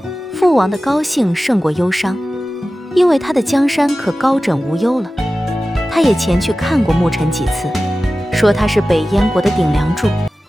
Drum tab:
HH |------|------|------|xxxxxx|
SD |------|------|------|---o--|
BD |------|------|------|o-o-o-|

HH |xxxxxx|xxxxxx|
SD |---o--|---o--|
BD |o-o-o-|o-o-o-|